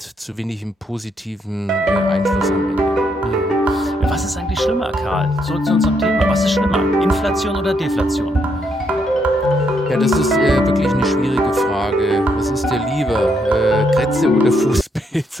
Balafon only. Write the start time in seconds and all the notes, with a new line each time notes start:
1.88 G3 D5
2.24 D5
2.42 D4 G4
2.78 E5
2.96 G4
3.33 G4
3.50 D4
3.86 D5
4.04 C4 G5
4.40 G5
4.59 G4 C5
4.94 A5
5.12 D3
5.48 D4
5.67 A3
6.03 A4
6.20 G3 D5
6.75 D4 G4
7.11 E5
7.28 G4
7.65 G4
7.83 D4
8.18 D5
8.36 C4
8.62 E5
8.71 G5
8.80 F#5
8.89 G4 E5
8.98 D5
9.07 C5
9.16 B4
9.24 C5
9.34 D5
9.43 D3 C5
9.51 B4
9.60 A4
9.69 G4
9.78 B4
9.86 A4
9.95 A3 G4
10.04 F#4
10.13 G4
10.22 F#4
10.31 E4
10.40 D4
10.50 G3 D5
10.86 D5
11.03 D4 G4
11.39 E5
11.57 G4
11.92 G4
12.10 D4
12.46 D5
12.64 C4 G5
12.72 F#5
12.82 E5
12.91 F#5
13.00 E5
13.09 D5
13.18 G4 C5
13.27 E5
13.36 D5
13.45 C5
13.54 B4
13.62 C5
13.71 D3 A4
13.80 B4
13.89 C5
13.98 C4
14.07 D4
14.16 E4
14.25 A3 F#4
14.34 E4
14.43 F#4
14.52 G4
14.60 A4
14.70 G4
14.78 D5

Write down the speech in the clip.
zu wenig einen positiven äh, Einfluss am Ende. Mhm. Was ist eigentlich schlimmer, Karl? Zurück zu unserem Thema. Was ist schlimmer? Inflation oder Deflation? Ja, das ist äh, wirklich eine schwierige Frage. Was ist dir lieber, äh, Grätze oder Fußpilz,